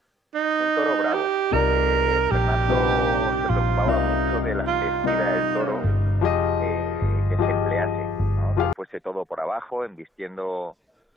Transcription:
0.35 D#4
1.13 G4
1.51 C2 C3 G3 D#4 F4 A#4 D5
2.31 A#1 G4
2.68 C3 G3 D4 F4 A#4 C5
2.76 D#4
3.49 A#1 F4
3.86 C2 C3 G3 D#4 F4 A#4 E5
3.96 F5
4.67 F4
5.03 C3 G3 D#4 F4 A#4 D#5
5.45 A#1
5.84 G1
6.21 F1 F3 F4 G4 G#4 D#5
7.02 G1
7.39 F3 F4 G4 G#4 D#5
8.19 G1
8.57 F1 F3 F4 G4 G#4 F5

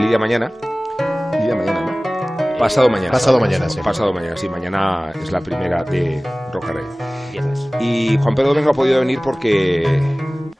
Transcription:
Already playing: A3 F#4
0.62 A4
0.99 E3 C#4
1.33 D#4
1.51 F#3
1.67 E3 E4
1.87 G#3
2.04 F#3 F#4
2.22 E3
2.39 F#3 D#4
2.59 G#3
2.76 A#3 C#4
2.96 A#2
3.18 B2 B3
3.39 C#3
3.57 D#3
3.78 E3
3.96 F#3
4.15 G#3
4.36 F#3
4.75 E3
5.14 D#3
5.51 B2 D#4
5.87 C#3
6.24 B2
6.62 A#2 E4
6.99 B2
7.37 C#3
7.73 B2 D#4
8.07 C#3
8.44 D#3
8.80 F#3
9.15 E3
9.52 D#3
9.84 C#3 E4
10.19 D#3

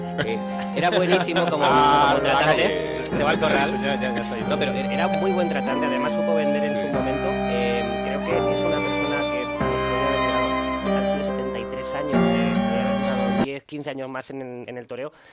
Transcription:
Already playing: F2 F3 C4 F4 G#4 C5
0.03 F5
0.26 G3 C5 G5 G#5
0.52 F5
0.73 F3 A#4 C5 F5
0.99 G#4
1.22 C4 G#4
1.47 C3
1.67 C2 C3 D#3 C4 D#4 G4 D#5
2.15 C5
2.62 A#4
3.09 B1 B2 G#3 D4 F4 G#4 G#5
3.13 B4
3.54 G4
3.98 F4
4.40 B1 B2 G3 G4 G5
4.82 D5
5.24 B4
5.67 B3 D4 F4 D5 B5
6.09 G#3 G#5
6.92 C2 C3 G3 G4 D#5 G5
8.30 B1 B2 G3 D4 G4 D5 F5 D6
8.75 B4
9.19 D5
9.58 C2 C3 C4 D#5 C6
10.85 G3 G4 D5 D#5 G5
11.27 C5
11.69 C5
12.12 A#1 A#2 F3 G3 G4 C#5 F5
12.54 G3 G5
13.38 A#1 A#2 G3 E4 A#4 C5

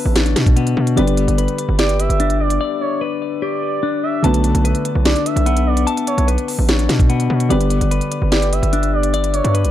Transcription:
Already playing: D3 A3 B3 D4 F#4 B4 A5
0.06 A1
0.16 D4, snare, closed hi-hat
0.26 closed hi-hat
0.36 B2, snare, closed hi-hat
0.46 kick, closed hi-hat
0.56 B3, closed hi-hat
0.67 closed hi-hat
0.77 B2
0.87 closed hi-hat
0.96 G1 D3 G3 B3 G4 B4 D5, closed hi-hat
1.08 closed hi-hat
1.17 closed hi-hat
1.28 G1, closed hi-hat
1.38 B4, closed hi-hat
1.48 closed hi-hat
1.58 closed hi-hat
1.69 G1
1.79 G4 D5, snare, closed hi-hat
1.89 closed hi-hat
2.00 E5, closed hi-hat
2.10 G1, closed hi-hat
2.20 D4, closed hi-hat
2.30 closed hi-hat
2.40 D5
2.50 closed hi-hat
2.61 D5
2.81 C#5
3.01 B4
3.42 G4 D5
3.83 D4
4.04 E5
4.22 B1 D3 A3 B3 F#4 B4 A5, closed hi-hat
4.34 closed hi-hat
4.44 closed hi-hat
4.55 B1, closed hi-hat
4.65 B4, closed hi-hat
4.75 closed hi-hat
4.85 closed hi-hat
4.95 B1
5.05 D4 D5, snare, closed hi-hat
5.16 closed hi-hat
5.26 E5, closed hi-hat
5.36 B1, closed hi-hat
5.46 B3, closed hi-hat
5.57 closed hi-hat
5.67 D5
5.77 closed hi-hat
5.87 A5, closed hi-hat
5.97 closed hi-hat
6.07 C#5, closed hi-hat
6.18 B1, closed hi-hat
6.28 B4, closed hi-hat
6.38 closed hi-hat
6.48 open hi-hat
6.59 A1
6.69 D4, snare, closed hi-hat
6.79 closed hi-hat
6.89 B2, snare, closed hi-hat
6.99 kick, closed hi-hat
7.09 B3, closed hi-hat
7.20 closed hi-hat
7.30 B2
7.40 closed hi-hat
7.49 G1 D3 G3 B3 G4 B4 D5, closed hi-hat
7.61 closed hi-hat
7.70 closed hi-hat
7.81 G1, closed hi-hat
7.91 B4, closed hi-hat
8.01 closed hi-hat
8.12 closed hi-hat
8.22 G1
8.32 G4 D5, snare, closed hi-hat
8.42 closed hi-hat
8.53 E5, closed hi-hat
8.63 G1, closed hi-hat
8.73 D4, closed hi-hat
8.83 closed hi-hat
8.93 D5
9.03 closed hi-hat
9.14 D5, closed hi-hat
9.24 closed hi-hat
9.34 C#5, closed hi-hat
9.44 G2, closed hi-hat
9.54 B4, closed hi-hat
9.65 B1, closed hi-hat

